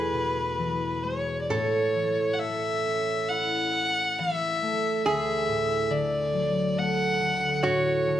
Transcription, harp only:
Already playing: E2 A3
0.13 B2
0.59 E3
1.04 G#3
1.50 A2
1.95 E3
2.39 A3
2.86 C#4
3.30 E4
4.19 E3
4.62 A3
5.06 D2
5.48 A2
5.90 D3
6.33 F#3
6.77 A3
7.20 D3
7.64 A2
8.07 D3

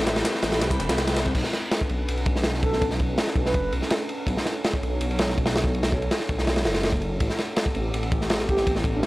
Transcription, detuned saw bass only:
Already playing: A1
0.43 A1
0.62 C2
0.80 E1
0.89 C2
1.35 B1
1.90 B1
2.08 B1
2.45 B1
3.36 B1
3.54 F#1
3.73 B1
4.27 B1
4.82 B1
5.01 B1
5.38 B1
6.29 B1
6.65 F#1
6.92 F#1
7.21 A1
7.75 A1
7.94 A1
8.30 A1

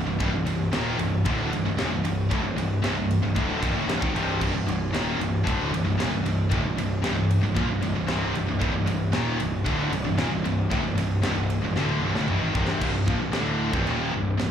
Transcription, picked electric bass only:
0.06 C1
0.20 C1
0.32 C1
0.46 C1
0.72 D#1
0.99 C1
1.27 D1
1.52 C1
1.65 C1
1.77 D#1
1.90 C1
2.05 C1
2.31 D1
2.43 C1
2.57 C1
2.83 C1
2.97 C1
3.22 C1
3.36 D1
3.63 C1
3.76 D1
3.88 C1
4.03 G#1
4.14 C1
4.41 C1
4.53 C1
4.65 C1
4.92 D#1
5.19 C1
5.47 D1
5.72 C1
5.85 C1
5.99 D#1
6.13 C1
6.25 C1
6.52 D1
6.65 C1
6.78 C1
7.06 C1
7.20 C1
7.45 C1
7.57 A#1
7.71 C1
7.82 C1
7.96 C1
8.08 C1
8.35 C1
8.47 C1
8.62 C1
8.74 C1
8.88 C1
9.13 D#1
9.41 C1
9.66 D1
9.92 C1
10.05 C1
10.18 D#1
10.31 C1
10.45 C1
10.72 D1
10.83 C1
10.97 C1
11.24 C1
11.36 C1
11.62 C1
11.76 D1
12.02 C1
12.16 D1
12.29 C1
12.43 G#1
12.55 C1
12.82 C1
12.96 C1
13.08 A#1
13.23 C1
13.35 D1
13.74 C1
13.87 D#1
14.14 C1
14.40 C1

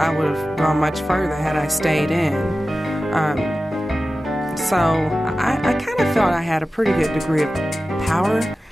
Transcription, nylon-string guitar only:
0.05 B2 D3 G3 B3 G4
0.57 D3 G3 B3 G4
0.75 muted nylon-string guitar stroke
0.92 D3 G3 B3 G4
1.10 G3 B3 G4
1.45 C3 D#3 G3 C4 G4
1.97 D#3 G3 C4 G4
2.15 muted nylon-string guitar stroke
2.32 D#3 G3 C4 G4
2.49 D#3 G3 C4 G4
2.84 D#3 G#3 C4 D#4 G#4
3.37 G#3 C4 D#4 G#4
3.54 muted nylon-string guitar stroke
3.71 G#3 C4 D#4 G#4
3.88 G#3 C4 D#4 G#4
4.24 D3 A3 C4 F#4
4.75 A3 C4 F#4
4.93 muted nylon-string guitar stroke
5.10 A3 C4 F#4
5.28 D3 A3 C4 F#4
5.63 G3 B3 D4
5.98 G3 B3 D4
6.15 G3 B3 D4
6.86 G3 B3 D4
7.03 C3 D#3 G3 C4 G4
7.55 D#3 G3 C4 G4
7.72 muted nylon-string guitar stroke
7.89 D#3 G3 C4 G4
8.06 D#3 G3 C4 G4
8.41 D#3 G#3 C4 D#4 G#4

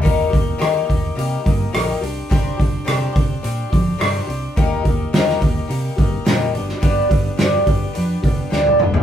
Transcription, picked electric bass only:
0.05 D#2
0.33 D#2
0.62 D#3
0.90 D#2
1.17 C3
1.46 G2
1.74 A#1
2.02 C2
2.31 C2
2.60 C2
2.88 C3
3.16 C2
3.44 A#2
3.73 F2
4.01 G2
4.28 C2
4.58 D#2
4.85 D#2
5.14 D#3
5.42 D#2
5.70 C3
5.98 G2
6.27 A#2
6.54 G1
6.82 G1
7.11 G1
7.40 G2
7.67 G1
7.97 F2
8.23 C2
8.52 D2
8.80 G1

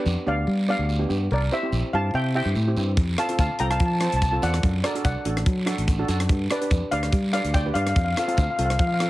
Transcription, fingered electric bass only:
0.06 F2
0.27 D2
0.47 G3
0.79 D2
1.10 G2
1.31 C2
1.72 A#1
1.93 G2
2.14 C3
2.45 G2
2.55 A2
2.76 G2
2.97 F2
3.38 D2
3.60 C2
3.80 F3
4.13 C2
4.43 E2
4.64 F#2
5.05 C2
5.25 A1
5.46 F#3
5.78 A1
6.09 F#2
6.29 G2
6.71 F2
6.92 D2
7.13 G3
7.44 D2
7.75 G2
7.96 F2
8.38 D2
8.59 C2
8.79 F3

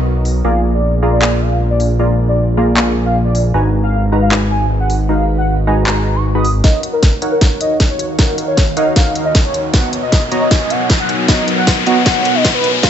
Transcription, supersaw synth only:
Already playing: B3 F#4 A#4 C#5 D#5
0.45 A#3 F4 G#4 D5 A#5
1.03 A#3 F4 G#4 D5 A#5
1.22 A#3 F4 G#4 D5 G#5
1.99 A#3 F4 G#4 D5 A#5
2.57 A#3 F4 G#4 D5 A#5
2.77 A#3 F4 G#4 D5 G#5
3.54 G#3 D#4 F#4 B4 A#5
4.12 G#3 D#4 F#4 B4 A#5
4.32 G#3 D#4 F#4 B4 G#5
5.09 G#3 D#4 F#4 B4 A#5
5.67 G#3 D#4 F#4 B4 A#5
5.86 G#3 D#4 F#4 B4 G#5
6.35 G#3 D#4 F#4 B4 B5
6.64 D#4 A#4 C#5 F5 F#5
7.22 D#4 A#4 C#5 F5 F#5
7.41 D#4 A#4 C#5 F5 F#5
8.19 D#4 A#4 C#5 F5 F#5
8.77 D#4 A#4 C#5 F5 F#5
8.96 D#4 A#4 C#5 F5 F#5
9.74 B3 F#4 C#5 D#5 A#5
10.32 B3 F#4 C#5 D#5 A#5
10.51 B3 F#4 C#5 D#5 G#5
11.28 B3 F#4 C#5 D#5 A#5
11.87 B3 F#4 C#5 D#5 A#5
12.06 B3 F#4 C#5 D#5 G#5
12.83 A#3 F4 G#4 D5 A#5

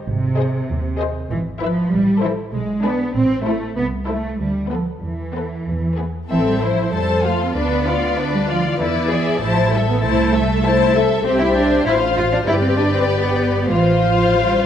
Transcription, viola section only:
0.39 G#4
1.01 G#4
1.61 E4
2.23 E4
2.85 D4
3.46 E4
4.08 E4
4.71 B3
5.35 B3
5.99 B3
6.30 C4
6.62 E4
6.93 A4
7.26 F4
7.56 D4
7.87 F4
8.18 D4
8.49 F4
8.80 E4
9.11 G#4
9.42 E4
9.73 A4
10.03 E4
10.34 A4
10.65 E4
10.95 A4
11.25 G4
11.87 F4
12.48 G4
13.72 F4

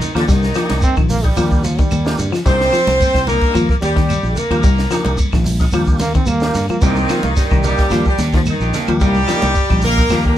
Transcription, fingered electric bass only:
0.15 D#2
0.29 C2
0.71 C2
0.97 A#1
1.38 D#2
1.92 D#2
2.19 G2
2.46 C2
2.87 C2
3.15 C2
3.55 D#2
3.82 D#2
4.23 A#1
4.50 D#2
4.64 C2
5.05 C2
5.33 A#1
5.73 D#2
6.27 D#2
6.55 G2
6.82 C2
7.23 C2
7.51 C2
7.92 D#2
8.18 D#2
8.60 A#1
8.88 D#2
9.02 C2
9.43 C2
9.70 A#1
10.10 D#2

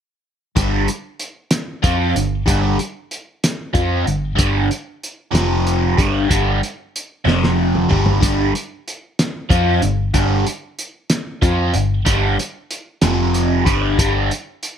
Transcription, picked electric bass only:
0.57 G1
1.84 F2
2.15 G1
2.48 G1
3.75 F2
4.06 G1
4.39 G1
5.34 F1
5.98 G1
6.31 G1
7.26 F1
7.90 G1
8.22 G1
9.50 F2
9.83 G1
10.14 G1
11.43 F2
11.75 G1
12.07 G1
13.03 F1
13.67 G1
13.99 G1

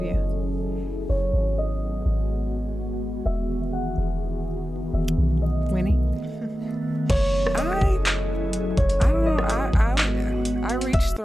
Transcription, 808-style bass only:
Already playing: E1
0.13 F#1
1.09 F#1
1.34 G#1
2.06 G#1
3.26 E1
3.97 E1
4.69 F#1
4.82 E1
4.93 E1
5.18 B1
5.89 B1
7.10 F#1
7.46 E1
7.81 F#1
8.78 F#1
9.01 G#1
9.73 G#1
10.93 E1

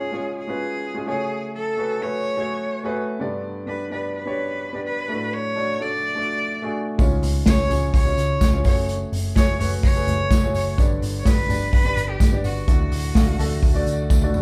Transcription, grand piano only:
Already playing: G#2 G#3 C#4 F4 C#5
0.12 G#3 C#4 F4 C#5
0.47 G#3 C#4 F4 B4
0.94 G#3 C#4 F4 G#4
1.06 C#3 A3 F#4 G#4 C#5
1.77 A3 F#4 G#4 B4
2.01 A3 F#4 G#4 B4
2.36 A3 F#4 G#4 C#5
2.84 A3 F#4 G#4 B4
3.19 G2 D3 B3 D4 G4 D5
3.66 B3 D4 G4 D5
3.90 B3 D4 G4 D5
4.25 B3 D4 G4 C#5
4.73 B3 D4 G4 D5
5.08 A2 A3 D4 F#4 D5
5.55 A3 D4 F#4 D5
5.79 A3 D4 F#4 A4
6.15 A3 D4 F#4 D5
6.62 A3 D4 F#4 G#4
6.98 G#2 G#3 C#4 F4 C#5
7.46 G#3 C#4 F4 C#5
7.70 G#3 C#4 F4 G#4
8.05 G#3 C#4 F4 C#5
8.52 G#3 C#4 F4 C#5
8.64 C#3 A3 F#4 G#4 C#5
9.35 A3 F#4 G#4 C#5
9.59 A3 F#4 G#4 B4
9.95 A3 F#4 G#4 B4
10.42 A3 F#4 G#4 C#5
10.78 G2 D3 B3 D4 G4 D5
11.25 B3 D4 G4 D5
11.48 B3 D4 G4 D5
11.84 B3 D4 G4 D5
12.32 B3 D4 G4 D5
12.67 A2 A3 D4 F#4 D5
13.15 A3 D4 F#4 F5
13.39 A3 D4 F#4 A4
13.74 A3 D4 F#4 D5
14.22 A3 D4 F#4 D5

